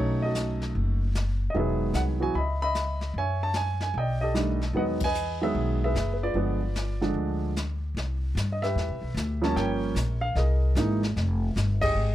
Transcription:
Already playing: upright bass B1, grand piano F#3 A3 C#4 D#4 F#4 A4 C#5
0.22 grand piano F#4 A4 D#5
0.35 snare, hi-hat pedal
0.62 snare
0.75 upright bass F#1, brush sweep
1.15 snare, hi-hat pedal
1.50 grand piano F#3 D#5
1.55 upright bass E1, grand piano D#3 G#3 B3 E5, brush sweep
1.59 grand piano G#4 B4
1.93 upright bass C2, grand piano F#5, snare, hi-hat pedal
2.20 grand piano E3 F#3 B3 F#4 G#5
2.35 upright bass C#2, grand piano D#5 E5 B5, brush sweep
2.62 grand piano D#5 E5 B5
2.75 snare, hi-hat pedal
3.01 snare
3.14 upright bass F#2, brush sweep
3.18 grand piano C#5 E5 G#5
3.43 grand piano A5
3.54 grand piano G#5, snare, hi-hat pedal
3.80 grand piano G#5, snare
3.94 upright bass B1, grand piano G5, brush sweep
3.99 grand piano D5 D#5
4.21 grand piano G4 A4 D#5
4.34 grand piano D#3 G3 A3 D4, snare, hi-hat pedal
4.61 snare
4.73 upright bass E2, grand piano D#3 F#3 G#3 B3 F#5, brush sweep
4.79 grand piano B4 D#5
5.00 kick, ride
5.04 grand piano B4 D#5 G#5
5.15 hi-hat pedal
5.41 grand piano D#3 F#3 G#3 B3 G#4 B4 E5
5.55 upright bass B1, brush sweep
5.84 grand piano G#4 B4 E5
5.95 upright bass F#1, snare, hi-hat pedal
6.14 grand piano B4
6.23 grand piano F4 B4 D5
6.34 upright bass G1, grand piano D3 F3 G#3 B3, brush sweep
6.75 snare, hi-hat pedal
7.01 grand piano D3 F3 G#3 D4, snare
7.14 upright bass D2, brush sweep
7.56 snare, hi-hat pedal
7.95 upright bass C2, brush sweep, snare
8.35 upright bass G2, snare, hi-hat pedal
8.52 grand piano D#5
8.62 grand piano G4 B4 E5, snare
8.75 upright bass E2, brush sweep, snare
8.89 upright bass C2
9.02 upright bass B1
9.14 upright bass D2, snare, hi-hat pedal
9.41 grand piano F3 G3 A#3 C#4 A5, snare
9.55 upright bass G1, grand piano A#4 C#5 G5, brush sweep, snare
9.95 upright bass A#1, snare, hi-hat pedal
10.21 grand piano F5
10.35 upright bass C2, grand piano G#4 A#4 D#5, brush sweep, snare
10.75 upright bass G#1, grand piano E3 G#3 A#3 D#4, snare, hi-hat pedal
11.03 snare
11.16 upright bass F1, brush sweep, snare
11.56 upright bass G1, snare, hi-hat pedal
11.81 grand piano G4 G#4 D#5, kick, ride
11.95 upright bass G#1

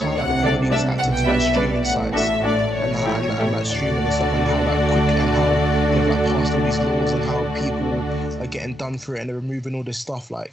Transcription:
Already playing: violin section C#5
0.16 double bass section C2, cello section C3, violin section F#5
0.43 viola section A3 D4, violin section A4 D5
0.71 viola section A3 D4, violin section A4 D5 E5
0.98 double bass section B1, cello section B2, violin section F#5
1.13 violin section G5
1.26 viola section G3 D4, violin section B4 D5 E5
1.55 viola section G3 D4, violin section B4 D5
1.84 double bass section A1, cello section A2, violin section F#5
2.13 viola section A3 D4, violin section F#4 A4 E5
2.42 viola section A3 D4, violin section F#4 A4 D5
2.74 double bass section A1, cello section A2, violin section C#5
3.05 viola section A3 E4, violin section G4 A4
3.37 viola section A3 E4, violin section G4 A4
3.69 double bass section D2, cello section D3, viola section A3 D4, violin section F#4 A4 D5

